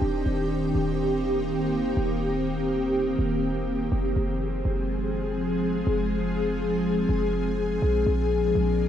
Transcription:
Already playing: ambient pad D#3 C4 G4
0.02 808-style bass D#1, ambient pad A#3
0.26 808-style bass D#1
0.75 808-style bass D#1
1.97 808-style bass D#1
3.19 808-style bass D#1
3.92 808-style bass F1, ambient pad F3 G#3 G#4
4.16 808-style bass F1
4.65 808-style bass F1
5.87 808-style bass F1
7.09 808-style bass F1
7.82 808-style bass A#1, ambient pad F3 A#3 D4
8.07 808-style bass A#1
8.55 808-style bass A#1

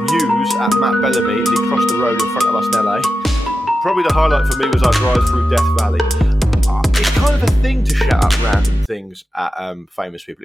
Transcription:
Already playing: tine electric piano G#3 B3 A#4, string section G#3 B3 A#4
0.08 celesta B5, closed hi-hat
0.20 closed hi-hat
0.29 celesta A#5
0.50 celesta B5, closed hi-hat
0.67 tine electric piano G#3
0.72 string section B3 A#4, tine electric piano B3, celesta D#6, closed hi-hat
0.76 tine electric piano A#4
0.93 celesta F#6
1.13 closed hi-hat
1.25 celesta E6
1.46 celesta D#6, closed hi-hat
1.56 celesta C#6, closed hi-hat
1.77 celesta D#6
1.89 closed hi-hat
2.19 celesta C#6, closed hi-hat
2.40 celesta D#6, closed hi-hat
2.73 celesta D#6, closed hi-hat
3.04 celesta C#6, closed hi-hat
3.25 kick, snare
3.46 celesta B5
3.67 celesta A#5
3.88 celesta B5
4.10 808-style bass G#1, celesta D#6, kick, closed hi-hat
4.31 celesta F#6
4.52 closed hi-hat
4.63 celesta E6, cross-stick
4.73 808-style bass G#1, kick
4.84 808-style bass G#2, celesta D#6, kick, closed hi-hat
4.94 celesta C#6, clap, closed hi-hat
5.05 808-style bass F#1
5.15 808-style bass D#2, celesta D#6, kick
5.27 closed hi-hat
5.57 celesta C#6, closed hi-hat
5.79 closed hi-hat
6.00 808-style bass B1, cross-stick
6.11 808-style bass D#2, closed hi-hat
6.21 808-style bass G#1
6.42 808-style bass G#2, kick, closed hi-hat
6.53 808-style bass G#1, kick
6.63 closed hi-hat
6.84 808-style bass G#1, kick, closed hi-hat
6.95 clap, closed hi-hat
7.05 clap
7.17 808-style bass G#1, kick
7.27 closed hi-hat
7.38 808-style bass G#2
7.48 808-style bass G#1, kick, closed hi-hat
7.90 closed hi-hat
8.01 cross-stick
8.11 808-style bass G#1, kick
8.22 808-style bass G#1, kick, closed hi-hat
8.32 clap, closed hi-hat
8.53 808-style bass G#1, kick
8.65 closed hi-hat

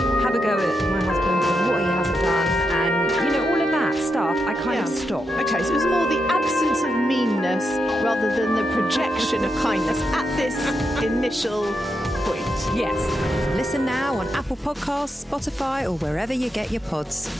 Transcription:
Already playing: bassoon D#2, oboe D#5, flute D#6
0.02 french horn A#3, clarinet G#4
0.55 french horn D#4, oboe D5, flute D6
1.08 bassoon D2, french horn F4, clarinet A#4, oboe C5, flute C6
2.12 bassoon D#2, clarinet G4, french horn G4, oboe A#4, flute A#5
2.68 french horn F4
3.18 french horn D#4, oboe G4, clarinet G4, flute G5
4.23 french horn D4, clarinet G4, oboe A#4, flute A#5
4.77 french horn C4
5.27 bassoon D#2, french horn A#3, clarinet G4, oboe C#5, flute C#6
5.79 oboe C5, flute C6
6.31 bassoon G2, french horn D#4, clarinet F4
6.84 french horn C#4, oboe A#4, flute A#5
7.36 bassoon G#2, french horn C4, clarinet D#4, oboe G#4, flute G#5
7.89 french horn C4
8.41 bassoon F2, clarinet D#4, oboe D5, flute D6
8.93 oboe C5, flute C6
9.49 french horn D#4
10.01 french horn C4, oboe A#4, flute A#5
10.54 bassoon F2, clarinet D4, french horn D4, oboe G#4, flute G#5
11.07 clarinet D#4, french horn F4
11.61 bassoon G2, clarinet F4, oboe D5, flute D6
12.15 oboe C5, flute C6
12.68 bassoon G#2, french horn D#4, clarinet G4
13.23 french horn F4, oboe A#4, flute A#5
13.77 bassoon G2, clarinet F4, french horn G4, oboe B4, flute B5
14.33 french horn D4

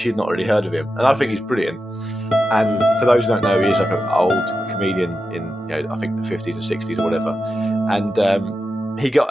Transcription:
Already playing: ambient pad A2, nylon-string guitar A4
1.51 ambient pad A2
2.31 nylon-string guitar E5
2.80 nylon-string guitar E5
2.92 nylon-string guitar F5
3.43 nylon-string guitar D5
3.63 nylon-string guitar F5
3.70 nylon-string guitar E5
4.30 nylon-string guitar F5
6.98 nylon-string guitar E5

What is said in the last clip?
she'd not really heard of him, and I think he's brilliant. And Hmm. for those who don't know, he is like an old comedian in you know I think the fifties and sixties or whatever. And um, he got.